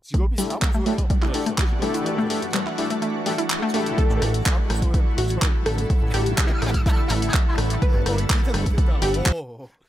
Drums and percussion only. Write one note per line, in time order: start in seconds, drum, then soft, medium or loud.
0.14 kick loud
0.14 closed hi-hat soft
0.38 open hi-hat loud
0.50 closed hi-hat medium
0.62 kick loud
0.62 clap loud
0.62 closed hi-hat soft
0.86 open hi-hat medium
0.98 kick medium
0.98 closed hi-hat medium
1.10 kick loud
1.10 closed hi-hat medium
1.22 clap soft
1.34 open hi-hat loud
1.46 closed hi-hat medium
1.58 kick loud
1.58 clap loud
1.58 closed hi-hat soft
1.82 open hi-hat medium
1.94 closed hi-hat medium
2.06 closed hi-hat soft
2.30 open hi-hat loud
2.42 closed hi-hat medium
2.54 clap loud
2.54 closed hi-hat soft
2.66 clap soft
2.78 open hi-hat medium
2.90 closed hi-hat medium
3.02 closed hi-hat soft
3.26 open hi-hat loud
3.38 closed hi-hat medium
3.50 clap loud
3.50 closed hi-hat soft
3.74 open hi-hat medium
3.86 closed hi-hat medium
3.98 kick loud
3.98 closed hi-hat medium
4.22 cross-stick medium
4.22 open hi-hat loud
4.34 closed hi-hat medium
4.46 kick loud
4.46 clap loud
4.46 closed hi-hat medium
4.70 cross-stick medium
4.70 open hi-hat medium
4.82 kick medium
4.82 closed hi-hat medium
4.94 kick loud
4.94 closed hi-hat medium
5.18 open hi-hat loud
5.30 closed hi-hat medium
5.42 kick loud
5.42 clap loud
5.42 closed hi-hat medium
5.66 cross-stick medium
5.66 open hi-hat medium
5.78 closed hi-hat medium
5.90 kick loud
5.90 closed hi-hat medium
6.14 cross-stick medium
6.14 open hi-hat loud
6.26 closed hi-hat medium
6.38 kick loud
6.38 clap loud
6.38 closed hi-hat medium
6.62 cross-stick medium
6.62 open hi-hat medium
6.74 kick medium
6.74 closed hi-hat medium
6.86 kick loud
6.86 closed hi-hat soft
7.10 open hi-hat loud
7.22 closed hi-hat medium
7.34 kick loud
7.34 clap loud
7.34 closed hi-hat soft
7.58 cross-stick medium
7.58 open hi-hat medium
7.70 closed hi-hat medium
7.82 kick loud
7.82 closed hi-hat soft
8.06 cross-stick medium
8.06 open hi-hat loud
8.18 closed hi-hat medium
8.30 kick loud
8.30 clap loud
8.30 closed hi-hat soft
8.54 cross-stick medium
8.54 open hi-hat medium
8.66 kick medium
8.66 closed hi-hat medium
8.78 kick loud
8.78 closed hi-hat soft
9.02 open hi-hat loud
9.14 closed hi-hat medium
9.26 kick loud
9.26 clap loud
9.26 closed hi-hat soft